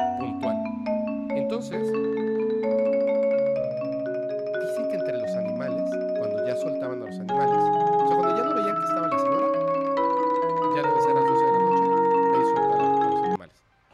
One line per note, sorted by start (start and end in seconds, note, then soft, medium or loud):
0.00 1.67 F#2 medium
0.00 0.42 F#5 loud
0.21 0.56 C#4 medium
0.43 0.78 A3 medium
0.43 0.85 E5 loud
0.65 0.87 B3 medium
0.86 1.21 A3 medium
0.86 1.28 D#5 loud
1.07 1.42 C#4 medium
1.30 1.64 A3 medium
1.30 1.71 C#5 medium
1.51 1.86 C#3 medium
1.73 2.08 A3 medium
1.73 1.81 A4 medium
1.81 1.88 A4 medium
1.88 1.97 A4 medium
1.94 2.30 C#4 medium
1.94 2.04 A4 medium
2.04 2.13 A4 medium
2.13 2.20 A4 medium
2.17 2.53 A3 medium
2.17 2.27 A4 medium
2.27 2.35 A4 medium
2.35 2.42 A4 medium
2.40 2.62 B3 medium
2.40 2.50 A4 medium
2.50 2.59 A4 medium
2.63 3.00 A3 medium
2.63 2.71 C#5 medium
2.71 2.79 C#5 medium
2.79 2.85 C#5 medium
2.85 3.24 C#4 medium
2.85 2.93 C#5 medium
2.93 3.01 C#5 medium
3.01 3.07 C#5 medium
3.07 3.48 A3 medium
3.07 3.15 C#5 medium
3.15 3.23 C#5 medium
3.23 3.31 C#5 medium
3.31 3.57 C#3 medium
3.31 3.39 C#5 medium
3.39 3.46 C#5 medium
3.46 3.54 C#5 medium
3.56 5.43 B2 medium
3.56 3.64 D#5 medium
3.64 3.71 D#5 medium
3.71 3.77 D#5 medium
3.77 3.85 D#5 medium
3.81 4.20 C#4 medium
3.81 3.92 D#5 medium
3.92 3.99 D#5 medium
3.99 4.07 D#5 medium
4.06 4.44 F#4 medium
4.06 4.14 D#5 medium
4.14 4.23 D#5 medium
4.23 4.31 D#5 medium
4.29 4.54 G#4 soft
4.29 4.39 D#5 medium
4.39 4.47 D#5 medium
4.47 4.54 D#5 medium
4.54 4.92 F#4 medium
4.54 4.61 D#5 medium
4.61 4.69 D#5 medium
4.69 4.76 D#5 medium
4.76 5.15 C#4 soft
4.76 4.84 D#5 medium
4.84 4.91 D#5 medium
4.91 4.99 D#5 medium
4.99 5.38 F#4 medium
4.99 5.06 D#5 medium
5.06 5.13 D#5 medium
5.13 5.20 D#5 medium
5.20 5.28 D#5 medium
5.24 5.61 F#3 soft
5.24 5.34 D#5 medium
5.34 5.41 D#5 medium
5.41 5.48 D#5 medium
5.45 5.83 B3 medium
5.45 5.56 D#5 medium
5.56 5.64 D#5 medium
5.64 5.71 D#5 medium
5.68 6.06 C#4 medium
5.68 5.79 D#5 medium
5.79 5.87 D#5 medium
5.87 5.94 D#5 medium
5.92 6.29 F#4 medium
5.92 6.01 D#5 medium
6.01 6.09 D#5 medium
6.09 6.16 D#5 medium
6.15 6.39 G#4 soft
6.15 6.24 D#5 medium
6.24 6.31 D#5 medium
6.31 6.38 D#5 medium
6.38 6.76 F#4 medium
6.38 6.46 D#5 medium
6.46 6.53 D#5 medium
6.53 6.60 D#5 medium
6.60 7.00 C#4 medium
6.60 6.68 D#5 medium
6.68 6.75 D#5 medium
6.75 6.81 D#5 medium
6.84 7.22 F#4 medium
7.06 7.30 F#3 medium
7.29 9.07 C#3 medium
7.29 7.37 G#4 medium
7.29 7.35 G#5 medium
7.35 7.43 G#4 medium
7.35 7.41 G#5 medium
7.41 7.51 G#4 medium
7.41 7.48 G#5 medium
7.48 7.58 G#4 medium
7.48 7.54 G#5 medium
7.52 7.91 D#4 medium
7.52 7.60 G#5 medium
7.58 7.66 G#4 medium
7.58 7.67 G#5 medium
7.66 7.73 G#4 medium
7.66 7.73 G#5 medium
7.73 8.14 E3 medium
7.73 7.80 G#4 medium
7.73 7.80 G#5 medium
7.80 7.87 G#4 medium
7.80 7.87 G#5 medium
7.87 7.94 G#4 medium
7.87 7.93 G#5 medium
7.93 8.00 G#4 medium
7.93 7.99 G#5 medium
7.99 8.37 C#4 medium
7.99 8.07 G#4 medium
7.99 8.05 G#5 medium
8.05 8.14 G#4 medium
8.05 8.11 G#5 medium
8.11 8.19 G#4 medium
8.11 8.19 G#5 medium
8.23 8.60 E4 medium
8.23 8.30 E5 medium
8.23 8.30 E6 medium
8.30 8.36 E5 medium
8.30 8.37 E6 medium
8.36 8.44 E5 medium
8.36 8.44 E6 medium
8.44 8.81 D#4 medium
8.44 8.51 E5 medium
8.44 8.51 E6 medium
8.51 8.57 E5 medium
8.51 8.57 E6 medium
8.57 8.64 E5 medium
8.57 8.64 E6 medium
8.64 8.71 E5 medium
8.64 8.70 E6 medium
8.69 9.03 E3 medium
8.69 8.78 E5 medium
8.69 8.76 E6 medium
8.76 8.84 E5 medium
8.76 8.82 E6 medium
8.82 8.91 E5 medium
8.82 8.89 E6 medium
8.89 9.24 D#4 medium
8.89 8.97 E5 medium
8.89 8.96 E6 medium
8.96 9.04 E5 medium
8.96 9.03 E6 medium
9.03 9.07 E5 medium
9.03 9.08 E6 medium
9.12 9.46 C#4 medium
9.12 9.19 C#5 medium
9.12 9.18 C#6 medium
9.18 9.27 C#5 medium
9.18 9.25 C#6 medium
9.25 9.34 C#5 medium
9.25 9.32 C#6 medium
9.32 9.68 D#4 medium
9.32 9.42 C#5 medium
9.32 9.39 C#6 medium
9.39 9.49 C#5 medium
9.39 9.46 C#6 medium
9.46 9.56 C#5 medium
9.46 9.54 C#6 medium
9.54 9.89 E3 medium
9.54 9.64 C#5 medium
9.54 9.61 C#6 medium
9.61 9.70 C#5 medium
9.61 9.68 C#6 medium
9.68 9.78 C#5 medium
9.68 9.74 C#6 medium
9.74 10.10 C#4 medium
9.74 9.85 C#5 medium
9.74 9.81 C#6 medium
9.81 9.91 C#5 medium
9.81 9.87 C#6 medium
9.87 9.95 C#6 medium
9.91 9.94 C#5 medium
9.97 10.32 E4 medium
9.97 10.05 B4 medium
9.97 10.04 B5 loud
10.04 10.13 B4 medium
10.04 10.10 B5 medium
10.10 10.20 B4 medium
10.10 10.17 B5 medium
10.17 10.53 D#4 medium
10.17 10.27 B4 medium
10.17 10.23 B5 medium
10.23 10.34 B4 medium
10.23 10.30 B5 medium
10.30 10.36 B5 medium
10.34 10.42 B4 medium
10.34 10.43 B5 medium
10.42 10.76 E3 medium
10.42 10.50 B4 medium
10.42 10.49 B5 medium
10.49 10.58 B4 medium
10.49 10.57 B5 medium
10.57 10.65 B4 medium
10.57 10.64 B5 medium
10.62 10.84 D#4 medium
10.62 10.73 B4 medium
10.62 10.71 B5 medium
10.71 10.80 B4 medium
10.71 10.80 B5 medium
10.84 12.54 C#3 medium
10.84 10.92 A#4 medium
10.84 10.91 A#5 medium
10.91 10.98 A#4 medium
10.91 10.96 A#5 medium
10.96 11.05 A#4 medium
10.96 11.03 A#5 medium
11.03 11.40 C#4 medium
11.03 11.11 A#4 medium
11.03 11.10 A#5 medium
11.10 11.19 A#4 medium
11.10 11.16 A#5 medium
11.16 11.25 A#4 medium
11.16 11.22 A#5 medium
11.22 11.33 A#4 medium
11.22 11.29 A#5 medium
11.28 11.62 E4 medium
11.28 11.35 A#5 medium
11.33 11.40 A#4 medium
11.33 11.41 A#5 medium
11.40 11.47 A#4 medium
11.40 11.48 A#5 medium
11.47 11.84 F#3 medium
11.47 11.54 A#4 medium
11.47 11.54 A#5 medium
11.54 11.61 A#4 medium
11.54 11.60 A#5 medium
11.60 11.69 A#4 medium
11.60 11.67 A#5 medium
11.67 11.76 A#4 medium
11.67 11.73 A#5 medium
11.71 12.06 C#4 medium
11.71 11.79 A#5 medium
11.76 11.82 A#4 medium
11.76 11.85 A#5 medium
11.82 11.89 A#4 medium
11.82 11.91 A#5 medium
11.89 12.28 E4 medium
11.89 11.97 A#4 medium
11.89 11.98 A#5 medium
11.97 12.03 A#4 medium
11.97 12.05 A#5 medium
12.03 12.10 A#4 medium
12.03 12.11 A#5 medium
12.10 12.18 A#4 medium
12.10 12.17 A#5 medium
12.14 12.49 C#4 medium
12.14 12.26 A#4 medium
12.14 12.23 A#5 medium
12.23 12.33 A#4 medium
12.23 12.30 A#5 medium
12.30 12.41 A#4 medium
12.30 12.36 A#5 medium
12.35 12.70 E4 medium
12.35 12.43 A#5 medium
12.41 12.48 A#4 medium
12.41 12.50 A#5 medium
12.48 12.54 A#4 medium
12.48 12.54 A#5 medium
12.56 13.36 C#3 medium
12.56 12.65 G#4 medium
12.56 12.63 G#5 medium
12.63 12.72 G#4 medium
12.63 12.70 G#5 medium
12.70 12.80 G#4 medium
12.70 12.76 G#5 medium
12.76 13.14 C#4 medium
12.76 12.86 G#4 medium
12.76 12.84 G#5 medium
12.84 12.94 G#4 medium
12.84 12.90 G#5 medium
12.90 13.01 G#4 medium
12.90 12.97 G#5 medium
12.97 13.04 G#5 medium
13.01 13.35 E4 medium
13.01 13.09 G#4 medium
13.01 13.12 G#5 medium
13.09 13.16 G#4 medium
13.09 13.19 G#5 medium
13.16 13.23 G#4 medium
13.16 13.26 G#5 medium
13.23 13.36 F#3 medium
13.23 13.31 G#4 medium
13.23 13.36 G#5 medium
13.31 13.36 G#4 medium